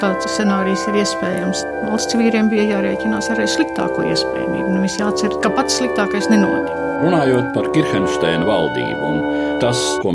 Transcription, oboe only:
\new Staff \with { instrumentName = "Oboe" } { \time 6/8 \key c \lydian \tempo 4. = 48 g''8 g''4 g''8 g''4 | g''8 g''4. g''4 | r8 d''4 g''8 g''4 | r8 fis''4. fis''4 | }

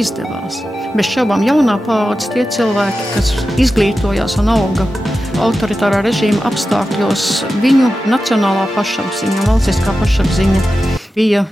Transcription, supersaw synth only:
\new Staff \with { instrumentName = "Supersaw synth" } { \time 4/4 \key f \major \tempo 4 = 153 <cis' g' bes' e'' a''>1 | <bes f' a' d'' a''>1 | r8 <c' f' a' e'' a''>16 <c' f' a' e'' a''>16 <a' a''>8 <c' f' a' e'' a''>8 c'8 <c' f' a' e'' a''>16 <c' f' a' e'' c'''>16 <c' f' a' e'' a''>8 <c' f' a' e'' a''>8 | <c' f' a' e''>8 <c' f' a' e'' a''>16 <c' f' a' e'' a''>16 <c' f' a' e'' a''>8 <c' f' a' e'' a''>8 <c' f' a' e''>8 <c' f' a' e'' a''>16 <c' f' a' e'' c'''>16 <f' a' e'' a''>8 <c' f' a' e'' a''>8 |
<cis' g' bes' e'' a''>8 <cis' g' bes' e'' a''>16 <cis' g' bes' e'' cis'''>16 <g' bes'>8 <cis' g' bes' e'' a''>8 <cis' bes' e''>8 <cis' g' bes' e'' a''>16 <cis' g' bes' e'' bes''>16 <cis' g' e''>8 <cis' g' bes' e'' a''>8 | <bes f' a' d'' a''>8 <bes f' a' d'' a''>16 <bes f' a' d'' c'''>16 <bes f' a' d'' a''>8 <bes f' a' d'' a''>8 <bes f' a' d'' a''>8 <bes f' a' d'' a''>16 <bes f' a' d'' bes''>16 <bes f' a' d'' a''>8 <bes f' a' d'' a''>8 | <c' f' a' e'' a''>8 <c' f' a' e'' a''>16 <c' f' a' e'' a''>16 <c' f' a' e'' a''>8 <c' f' a' e'' a''>8 <c' f' a' e'' a''>8 <c' f' a' e'' a''>16 <c' f' a' e'' c'''>16 <c' f' a' e'' a''>8 <c' f' a' e'' a''>8 | }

